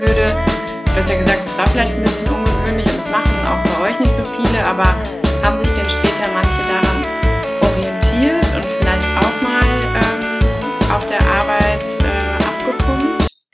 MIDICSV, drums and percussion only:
0, 0, Header, 1, 2, 480
1, 0, Start_track
1, 0, Key_signature, 3, "major"
1, 0, Tempo, 397878
1, 1042, Time_signature, 4, 2, 24, 8
1, 16016, End_track
2, 0, Start_track
2, 0, Title_t, "Drums"
2, 82, Note_on_c, 9, 36, 108
2, 85, Note_on_c, 9, 38, 31
2, 85, Note_on_c, 9, 42, 80
2, 202, Note_off_c, 9, 36, 0
2, 205, Note_off_c, 9, 38, 0
2, 205, Note_off_c, 9, 42, 0
2, 326, Note_on_c, 9, 42, 56
2, 447, Note_off_c, 9, 42, 0
2, 569, Note_on_c, 9, 38, 115
2, 569, Note_on_c, 9, 42, 89
2, 689, Note_off_c, 9, 38, 0
2, 689, Note_off_c, 9, 42, 0
2, 811, Note_on_c, 9, 42, 63
2, 931, Note_off_c, 9, 42, 0
2, 1045, Note_on_c, 9, 36, 105
2, 1049, Note_on_c, 9, 38, 32
2, 1049, Note_on_c, 9, 42, 78
2, 1166, Note_off_c, 9, 36, 0
2, 1170, Note_off_c, 9, 38, 0
2, 1170, Note_off_c, 9, 42, 0
2, 1288, Note_on_c, 9, 38, 32
2, 1288, Note_on_c, 9, 42, 58
2, 1409, Note_off_c, 9, 38, 0
2, 1409, Note_off_c, 9, 42, 0
2, 1525, Note_on_c, 9, 38, 117
2, 1525, Note_on_c, 9, 42, 82
2, 1646, Note_off_c, 9, 38, 0
2, 1646, Note_off_c, 9, 42, 0
2, 1770, Note_on_c, 9, 38, 35
2, 1770, Note_on_c, 9, 42, 66
2, 1891, Note_off_c, 9, 38, 0
2, 1891, Note_off_c, 9, 42, 0
2, 2005, Note_on_c, 9, 38, 35
2, 2005, Note_on_c, 9, 42, 89
2, 2006, Note_on_c, 9, 36, 113
2, 2125, Note_off_c, 9, 38, 0
2, 2125, Note_off_c, 9, 42, 0
2, 2127, Note_off_c, 9, 36, 0
2, 2243, Note_on_c, 9, 42, 64
2, 2364, Note_off_c, 9, 42, 0
2, 2487, Note_on_c, 9, 38, 127
2, 2487, Note_on_c, 9, 42, 94
2, 2607, Note_off_c, 9, 38, 0
2, 2607, Note_off_c, 9, 42, 0
2, 2726, Note_on_c, 9, 42, 65
2, 2727, Note_on_c, 9, 36, 80
2, 2847, Note_off_c, 9, 42, 0
2, 2848, Note_off_c, 9, 36, 0
2, 2967, Note_on_c, 9, 38, 32
2, 2967, Note_on_c, 9, 42, 91
2, 2968, Note_on_c, 9, 36, 109
2, 3087, Note_off_c, 9, 38, 0
2, 3087, Note_off_c, 9, 42, 0
2, 3089, Note_off_c, 9, 36, 0
2, 3207, Note_on_c, 9, 42, 65
2, 3328, Note_off_c, 9, 42, 0
2, 3448, Note_on_c, 9, 38, 112
2, 3448, Note_on_c, 9, 42, 84
2, 3569, Note_off_c, 9, 38, 0
2, 3569, Note_off_c, 9, 42, 0
2, 3685, Note_on_c, 9, 42, 63
2, 3806, Note_off_c, 9, 42, 0
2, 3926, Note_on_c, 9, 38, 33
2, 3926, Note_on_c, 9, 42, 85
2, 3927, Note_on_c, 9, 36, 106
2, 4046, Note_off_c, 9, 38, 0
2, 4046, Note_off_c, 9, 42, 0
2, 4047, Note_off_c, 9, 36, 0
2, 4167, Note_on_c, 9, 42, 56
2, 4288, Note_off_c, 9, 42, 0
2, 4405, Note_on_c, 9, 38, 118
2, 4405, Note_on_c, 9, 42, 89
2, 4525, Note_off_c, 9, 38, 0
2, 4525, Note_off_c, 9, 42, 0
2, 4649, Note_on_c, 9, 42, 68
2, 4769, Note_off_c, 9, 42, 0
2, 4885, Note_on_c, 9, 42, 72
2, 4887, Note_on_c, 9, 36, 100
2, 5006, Note_off_c, 9, 42, 0
2, 5008, Note_off_c, 9, 36, 0
2, 5126, Note_on_c, 9, 42, 56
2, 5246, Note_off_c, 9, 42, 0
2, 5364, Note_on_c, 9, 38, 113
2, 5364, Note_on_c, 9, 42, 79
2, 5485, Note_off_c, 9, 38, 0
2, 5485, Note_off_c, 9, 42, 0
2, 5608, Note_on_c, 9, 42, 64
2, 5728, Note_off_c, 9, 42, 0
2, 5845, Note_on_c, 9, 42, 80
2, 5847, Note_on_c, 9, 36, 108
2, 5966, Note_off_c, 9, 42, 0
2, 5967, Note_off_c, 9, 36, 0
2, 6089, Note_on_c, 9, 42, 62
2, 6209, Note_off_c, 9, 42, 0
2, 6320, Note_on_c, 9, 38, 118
2, 6320, Note_on_c, 9, 42, 92
2, 6441, Note_off_c, 9, 38, 0
2, 6441, Note_off_c, 9, 42, 0
2, 6565, Note_on_c, 9, 36, 89
2, 6565, Note_on_c, 9, 42, 74
2, 6686, Note_off_c, 9, 36, 0
2, 6686, Note_off_c, 9, 42, 0
2, 6806, Note_on_c, 9, 36, 107
2, 6807, Note_on_c, 9, 51, 87
2, 6926, Note_off_c, 9, 36, 0
2, 6927, Note_off_c, 9, 51, 0
2, 7046, Note_on_c, 9, 51, 67
2, 7166, Note_off_c, 9, 51, 0
2, 7290, Note_on_c, 9, 38, 104
2, 7290, Note_on_c, 9, 51, 91
2, 7410, Note_off_c, 9, 38, 0
2, 7410, Note_off_c, 9, 51, 0
2, 7525, Note_on_c, 9, 51, 64
2, 7645, Note_off_c, 9, 51, 0
2, 7763, Note_on_c, 9, 38, 35
2, 7763, Note_on_c, 9, 51, 82
2, 7764, Note_on_c, 9, 36, 116
2, 7883, Note_off_c, 9, 38, 0
2, 7883, Note_off_c, 9, 51, 0
2, 7884, Note_off_c, 9, 36, 0
2, 8003, Note_on_c, 9, 51, 60
2, 8124, Note_off_c, 9, 51, 0
2, 8241, Note_on_c, 9, 38, 127
2, 8241, Note_on_c, 9, 51, 88
2, 8361, Note_off_c, 9, 38, 0
2, 8361, Note_off_c, 9, 51, 0
2, 8485, Note_on_c, 9, 51, 66
2, 8606, Note_off_c, 9, 51, 0
2, 8721, Note_on_c, 9, 51, 79
2, 8723, Note_on_c, 9, 36, 102
2, 8841, Note_off_c, 9, 51, 0
2, 8844, Note_off_c, 9, 36, 0
2, 8963, Note_on_c, 9, 51, 62
2, 9084, Note_off_c, 9, 51, 0
2, 9199, Note_on_c, 9, 38, 116
2, 9199, Note_on_c, 9, 51, 84
2, 9320, Note_off_c, 9, 38, 0
2, 9320, Note_off_c, 9, 51, 0
2, 9438, Note_on_c, 9, 51, 64
2, 9559, Note_off_c, 9, 51, 0
2, 9681, Note_on_c, 9, 51, 93
2, 9682, Note_on_c, 9, 36, 111
2, 9801, Note_off_c, 9, 51, 0
2, 9803, Note_off_c, 9, 36, 0
2, 9921, Note_on_c, 9, 51, 67
2, 10042, Note_off_c, 9, 51, 0
2, 10162, Note_on_c, 9, 36, 87
2, 10163, Note_on_c, 9, 38, 125
2, 10163, Note_on_c, 9, 51, 93
2, 10283, Note_off_c, 9, 36, 0
2, 10284, Note_off_c, 9, 38, 0
2, 10284, Note_off_c, 9, 51, 0
2, 10404, Note_on_c, 9, 51, 72
2, 10525, Note_off_c, 9, 51, 0
2, 10641, Note_on_c, 9, 51, 81
2, 10642, Note_on_c, 9, 36, 117
2, 10761, Note_off_c, 9, 51, 0
2, 10762, Note_off_c, 9, 36, 0
2, 10881, Note_on_c, 9, 51, 66
2, 11002, Note_off_c, 9, 51, 0
2, 11120, Note_on_c, 9, 38, 115
2, 11120, Note_on_c, 9, 51, 90
2, 11240, Note_off_c, 9, 38, 0
2, 11240, Note_off_c, 9, 51, 0
2, 11361, Note_on_c, 9, 51, 65
2, 11482, Note_off_c, 9, 51, 0
2, 11601, Note_on_c, 9, 36, 117
2, 11603, Note_on_c, 9, 51, 88
2, 11722, Note_off_c, 9, 36, 0
2, 11723, Note_off_c, 9, 51, 0
2, 11841, Note_on_c, 9, 51, 58
2, 11962, Note_off_c, 9, 51, 0
2, 12079, Note_on_c, 9, 38, 120
2, 12079, Note_on_c, 9, 51, 85
2, 12200, Note_off_c, 9, 38, 0
2, 12200, Note_off_c, 9, 51, 0
2, 12322, Note_on_c, 9, 51, 65
2, 12443, Note_off_c, 9, 51, 0
2, 12559, Note_on_c, 9, 36, 115
2, 12561, Note_on_c, 9, 51, 80
2, 12680, Note_off_c, 9, 36, 0
2, 12682, Note_off_c, 9, 51, 0
2, 12802, Note_on_c, 9, 51, 59
2, 12923, Note_off_c, 9, 51, 0
2, 13040, Note_on_c, 9, 38, 106
2, 13040, Note_on_c, 9, 51, 85
2, 13161, Note_off_c, 9, 38, 0
2, 13161, Note_off_c, 9, 51, 0
2, 13281, Note_on_c, 9, 51, 62
2, 13402, Note_off_c, 9, 51, 0
2, 13518, Note_on_c, 9, 36, 111
2, 13521, Note_on_c, 9, 38, 34
2, 13521, Note_on_c, 9, 51, 84
2, 13638, Note_off_c, 9, 36, 0
2, 13641, Note_off_c, 9, 38, 0
2, 13641, Note_off_c, 9, 51, 0
2, 13762, Note_on_c, 9, 51, 59
2, 13883, Note_off_c, 9, 51, 0
2, 13997, Note_on_c, 9, 36, 91
2, 13998, Note_on_c, 9, 38, 117
2, 13998, Note_on_c, 9, 51, 95
2, 14118, Note_off_c, 9, 36, 0
2, 14118, Note_off_c, 9, 38, 0
2, 14118, Note_off_c, 9, 51, 0
2, 14239, Note_on_c, 9, 51, 71
2, 14359, Note_off_c, 9, 51, 0
2, 14478, Note_on_c, 9, 36, 115
2, 14479, Note_on_c, 9, 51, 91
2, 14598, Note_off_c, 9, 36, 0
2, 14600, Note_off_c, 9, 51, 0
2, 14718, Note_on_c, 9, 51, 65
2, 14839, Note_off_c, 9, 51, 0
2, 14959, Note_on_c, 9, 38, 103
2, 14959, Note_on_c, 9, 51, 90
2, 15080, Note_off_c, 9, 38, 0
2, 15080, Note_off_c, 9, 51, 0
2, 15197, Note_on_c, 9, 51, 70
2, 15318, Note_off_c, 9, 51, 0
2, 15438, Note_on_c, 9, 36, 109
2, 15440, Note_on_c, 9, 51, 87
2, 15559, Note_off_c, 9, 36, 0
2, 15560, Note_off_c, 9, 51, 0
2, 15682, Note_on_c, 9, 51, 61
2, 15803, Note_off_c, 9, 51, 0
2, 15921, Note_on_c, 9, 38, 118
2, 15921, Note_on_c, 9, 51, 92
2, 16016, Note_off_c, 9, 38, 0
2, 16016, Note_off_c, 9, 51, 0
2, 16016, End_track
0, 0, End_of_file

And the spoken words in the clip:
würde, du hast ja gesagt, es war vielleicht ein bisschen ungewöhnlich und das machen auch bei euch nicht so viele, aber haben sich denn später manche daran orientiert und vielleicht auch mal ähm, auf der Arbeit äh, abgepumpt?